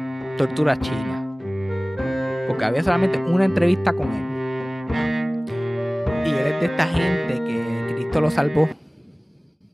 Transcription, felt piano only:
Already playing: C4
0.20 G4
0.51 C4
0.81 C4
1.40 G4
1.98 C4
2.28 G4
2.57 C4
2.86 G4
3.15 C4
3.73 G4
4.03 C4
4.31 G4
4.60 C4
4.89 A#3
5.47 G4
6.06 A#3
6.35 G4
6.64 C4
6.94 G4
7.23 A#3
7.82 G4
8.11 A#3
8.41 G4

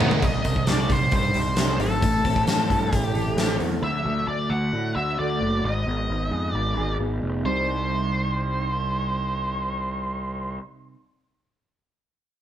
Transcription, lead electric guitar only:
0.24 D#5
0.70 D5
0.92 C5
1.16 C5
1.81 A4
2.97 G4
3.84 E5
4.28 D5
4.50 F#5
4.96 E5
5.19 D5
5.65 D#5
6.51 D5
7.46 C5

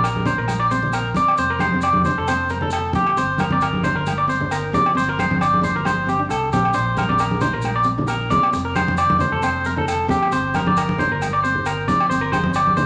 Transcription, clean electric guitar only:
0.04 A#4
0.26 C5
0.38 A#4
0.60 D5
0.71 C5
0.94 A#4
1.17 D5
1.39 C5
1.50 A#4
1.60 C5
1.83 D5
2.06 C5
2.18 A4
2.28 C5
2.50 A#4
2.62 A4
2.73 A4
2.95 G4
3.18 C5
3.40 A#4
3.52 D5
3.63 A#4
3.84 C5
3.96 A#4
4.18 D5
4.29 C5
4.52 A#4
4.74 D5
4.97 C5
5.09 A#4
5.19 C5
5.42 D5
5.64 C5
5.76 A#4
5.86 C5
6.09 G4
6.30 A4
6.53 G4
6.74 C5
6.98 A#4
7.09 D5
7.20 A#4
7.41 C5
7.53 A#4
7.76 D5
8.08 A#4
8.30 D5
8.53 muted clean electric guitar stroke
8.65 A#4
8.76 C5
8.98 D5
9.21 C5
9.32 A4
9.43 C5
9.66 A#4
9.78 A4
9.89 A4
10.10 G4
10.32 C5
10.56 A#4
10.67 D5
10.78 A#4
10.99 C5
11.12 A#4
11.33 D5
11.44 C5
11.66 A#4
11.88 D5
12.10 C5
12.21 A#4
12.32 C5
12.56 D5
12.77 C5

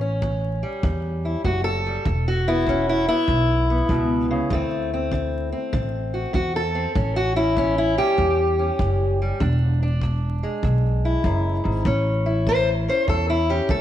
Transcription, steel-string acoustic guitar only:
Already playing: A2 C#5
0.01 C#4
0.22 A2
0.63 G3
0.84 A2
1.25 E4
1.45 A2 F#4
1.64 A4
1.87 G3
2.06 E2
2.28 F#4
2.48 B3 E4
2.67 E2 C#4
2.89 E4
3.08 B3 E4
3.29 E2
3.70 B3
3.90 B2
4.31 C#3
4.53 D3 A3 C4
4.94 C4
5.12 D3
5.52 C4
5.73 D3
6.14 F#4
6.33 D3 F#4
6.56 A4
6.75 C4
6.95 A2 C#4
7.16 F#4
7.36 C#4 E4
7.57 A2 C#4
7.78 E4
7.98 G3 G4
8.18 A2
8.59 C#4
8.79 A2
9.22 G3
9.41 E2 D4
9.83 D4
10.03 E2
10.43 G#3
10.64 E2
11.05 E4
11.25 F#2
11.64 G#2
11.86 A2 C#4
12.26 E4
12.47 A3 C5
12.88 C#4 C5
13.08 E2 A4
13.30 E4
13.50 C#4 G4
13.70 A3 A4

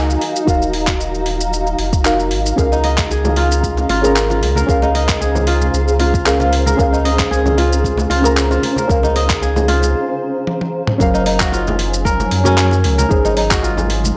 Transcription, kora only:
2.72 D#4
2.84 D#5
3.11 G#4
3.37 F4
3.89 F4
4.30 F4
4.56 A#4
4.82 D#4
4.95 D#5
5.21 G#4
5.47 F4
5.99 F4
6.40 F4
6.66 A#4
6.92 D#4
7.05 D#5
7.31 G#4
7.58 F4
8.10 F4
8.51 F4
8.77 A#4
9.03 D#4
9.16 D#5
9.42 G#4
9.68 F4
11.14 D#4
11.26 D#4
11.40 F#4
11.52 F4
12.05 A#4
12.45 C#4
12.98 A#4
13.25 D#4
13.37 D#4
13.51 F#4
13.63 F4

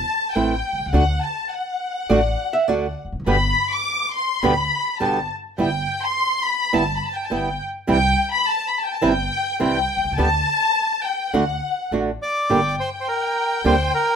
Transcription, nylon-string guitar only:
0.35 E3 A3 C4 E4
0.93 D3 A3 D4 F#4
2.10 D3 A3 D4 F#4
2.68 D3 A3 D4 F#4
3.26 B2 D3 G3 B3 G4
4.43 B2 D3 G3 B3 G4
5.00 B2 D3 G3 B3 G4
5.58 G3 B3 E4
6.73 G3 B3 E4
7.30 G3 B3 E4
7.87 C3 E3 G3 C4 E4
9.02 C3 E3 G3 C4 E4
9.60 C3 E3 G3 C4 E4
10.18 D3 G3 B3 G4
11.34 D3 A3 D4 F#4
11.92 D3 A3 D4 F#4
12.50 D3 G3 A#3 D4 G4
13.64 D3 G3 A#3 D4 G4

